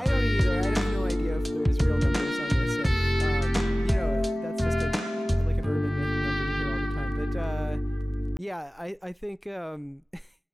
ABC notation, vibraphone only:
X:1
M:4/4
L:1/16
Q:"Swing 16ths" 1/4=86
K:Gdor
V:1 name="Vibraphone"
[B,DFB]2 [B,DFA]4- [B,DFA] [B,DFA]2 z [B,DFB]6 | [A,CEG]2 [A,CEG]4 [A,CGe]8- [A,CGe] z | [B,DFA]16 |]